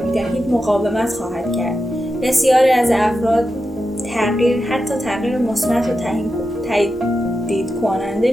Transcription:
\new Staff \with { instrumentName = "Felt piano" } { \time 4/4 \key aes \mixolydian \tempo 4 = 86 << { des''2 ees''2 | bes'2 aes'2 | ees''2 f''2 | } \\ { \tuplet 3/2 { ees,8 f8 ees'8 f'8 bes'8 f'8 bes,8 f8 ees'8 f'8 bes'8 f'8 } | \tuplet 3/2 { ees,8 aes8 ees'8 c'8 aes8 c'8 bes,8 aes8 ees'8 c'8 aes8 c'8 } | \tuplet 3/2 { ees,8 f8 ees'8 f'8 bes'8 f'8 bes,8 f8 ees'8 f'8 bes'8 f'8 } | } >> }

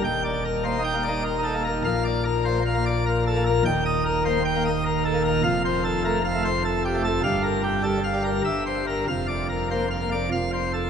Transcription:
<<
  \new Staff \with { instrumentName = "Pipe organ" } { \time 3/4 \key bes \major \tempo 4 = 100 << { g''8 r2 r8 | f''8 r2 r8 | g''8 r2 r8 | f''8 r2 r8 |
f''8 r4. e''8 r8 | f''8 r4. f''8 r8 | } \\ { \tuplet 3/2 { r8 d''8 bes'8 c''8 g''8 d''8 bes'8 a'8 bes'8 } | \tuplet 3/2 { r8 d''8 bes'8 c''8 f''8 d''8 bes'8 a'8 bes'8 } | \tuplet 3/2 { r8 ees''8 bes'8 c''8 g''8 ees''8 bes'8 a'8 bes'8 } | \tuplet 3/2 { r8 c''8 a'8 bes'8 f''8 c''8 a'8 g'8 a'8 } |
\tuplet 3/2 { r8 bes'8 g'8 a'8 f''8 bes'8 r8 c''8 bes'8 } | \tuplet 3/2 { r8 d''8 bes'8 c''8 f''8 d''8 r8 c''8 a'8 } | } >> }
  \new Staff \with { instrumentName = "Pipe organ" } { \clef bass \time 3/4 \key bes \major << { ees,4 bes16 ees'16 bes16 ees'16 r16 ees'16 bes16 r16 | bes,4 bes16 r16 bes16 r8. bes16 r16 | ees,4 bes16 r16 bes16 r8. bes16 r16 | f,4 a16 r16 a16 r8. a16 r16 |
g,4 g16 r16 g16 r16 g,4 | f,4 bes16 r16 bes16 r16 f,4 | } \\ { ees,,2. | bes,,2. | ees,,2. | f,,2. |
g,,2 g,,4 | f,,2 f,,4 | } >> }
>>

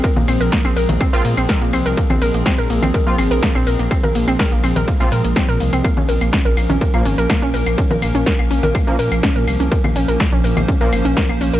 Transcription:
<<
  \new Staff \with { instrumentName = "Synth arpeggio sound" } { \time 4/4 \key bes \minor \tempo 4 = 124 bes'16 bes16 c'16 bes'16 bes16 c'16 bes'16 bes16 c'16 bes'16 bes16 c'16 bes'16 bes16 c'16 bes'16 | bes16 c'16 bes'16 bes16 c'16 bes'16 bes16 c'16 bes'16 bes16 c'16 bes'16 bes16 c'16 bes'16 bes16 | c'16 bes'16 bes16 c'16 bes'16 bes16 c'16 bes'16 bes16 c'16 bes'16 bes16 c'16 bes'16 bes16 c'16 | bes16 des'16 bes'16 bes16 des'16 bes'16 bes16 des'16 bes'16 bes16 des'16 bes'16 bes16 des'16 bes'16 bes16 |
des'16 bes'16 bes16 des'16 bes'16 bes16 des'16 bes'16 bes16 des'16 bes'16 bes16 des'16 bes'16 bes16 des'16 | bes'16 bes16 des'16 bes'16 bes16 des'16 bes'16 bes16 des'16 bes'16 bes16 des'16 bes'16 bes16 des'16 bes'16 | }
  \new Staff \with { instrumentName = "Ambient pad" } { \time 4/4 \key bes \minor << { aes'1~ | aes'1~ | aes'1 | bes'1~ |
bes'1 | c''1 | } \\ { <f aes c'>1~ | <f aes c'>1~ | <f aes c'>1 | <f bes des'>1~ |
<f bes des'>1~ | <f bes des'>1 | } >> }
  \new Staff \with { instrumentName = "Analog polysynth" } { \clef bass \time 4/4 \key bes \minor r2 r16 <f c' f'>16 r4. | r2 r16 <f c' f'>16 r4. | r2 r16 <f c' f'>16 r4. | r2 r16 <bes, f bes>16 r4. |
r2 r16 <bes, f bes>16 r4. | r2 r16 <bes, f bes>16 r4. | }
  \new Staff \with { instrumentName = "Detuned saw bass" } { \clef bass \time 4/4 \key bes \minor r16 bes,,16 bes,,16 bes,,16 r16 bes,,16 bes,,16 bes,,16 r16 bes,,16 bes,16 bes,,16 r16 bes,16 c,16 c,16 | r16 bes,,16 bes,,16 bes,,16 r16 bes,,16 bes,,16 bes,,16 r16 bes,,16 aes,,16 bes,,16 r16 bes,,16 bes,,16 bes,,16 | r16 bes,,16 bes,,16 bes,,16 r16 bes,,16 bes,,16 bes,,16 r16 bes,,16 bes,16 bes,,16 r16 bes,16 c,16 c,16 | r16 bes,,16 bes,,16 bes,,16 r16 bes,,16 bes,,16 bes,,16 r16 bes,,16 aes,,16 bes,,16 r16 bes,,16 bes,,16 bes,,16 |
r16 bes,,16 bes,,16 bes,,16 r16 bes,,16 bes,,16 bes,,16 r16 bes,,16 bes,16 bes,,16 r16 bes,16 c,16 c,16 | r16 bes,,16 bes,,16 bes,,16 r16 bes,,16 bes,,16 bes,,16 r16 bes,,16 aes,,16 bes,,16 r16 bes,,16 bes,,16 bes,,16 | }
  \new DrumStaff \with { instrumentName = "Drums" } \drummode { \time 4/4 <hh bd cymr>16 <cgl hh>16 <cl hho cymr>16 hh16 <hh bd cymr sn>16 <cl hh>16 <hho cymr>16 <cgl hh>16 <cl hh bd cymr>16 hh16 <hho cymr>16 <cl hh>16 <hh bd cymr sn>16 hh16 <cl hho cymr>16 hh16 | <hh bd cymr>16 <cl cgl hh>16 <hho cymr>16 hh16 <cl hh bd cymr sn>16 hh16 <hho cymr>16 <cl cgl hh>16 <hh bd cymr>16 hh16 <cl hho cymr>16 hh16 <hh bd cymr sn>16 <cl hh>16 <hho cymr>16 hh16 | <cl hh bd cymr>16 <cgl hh>16 <hho cymr>16 <cl hh>16 <hh bd cymr sn>16 hh16 <cl hho cymr>16 <cgl hh>16 <hh bd cymr>16 <cl hh sn>16 <hho cymr>16 hh16 <cl hh bd cymr sn>16 hh16 <hho cymr>16 <cl hh>16 | <cl hh bd cymr>16 <cgl hh>16 <hho cymr>16 <cl hh>16 <hh bd cymr sn>16 hh16 <cl hho cymr>16 <cgl hh>16 <hh bd cymr>16 <cl hh>16 <hho cymr>16 hh16 <cl hh bd cymr sn>16 hh16 <hho cymr>16 <cl hh>16 |
<hh bd cymr>16 <cgl hh>16 <cl hho cymr>16 hh16 <hh bd cymr sn>16 <cl hh>16 <hho cymr>16 <cgl hh>16 <cl hh bd cymr>16 hh16 <hho cymr>16 <cl hh>16 <hh bd cymr sn>16 hh16 <cl hho cymr>16 hh16 | <hh bd cymr>16 <cl cgl hh>16 <hho cymr>16 hh16 <cl hh bd cymr sn>16 hh16 <hho cymr>16 <cl cgl hh>16 <hh bd cymr>16 hh16 <cl hho cymr>16 hh16 <hh bd cymr sn>16 <cl hh>16 <hho cymr>16 hh16 | }
>>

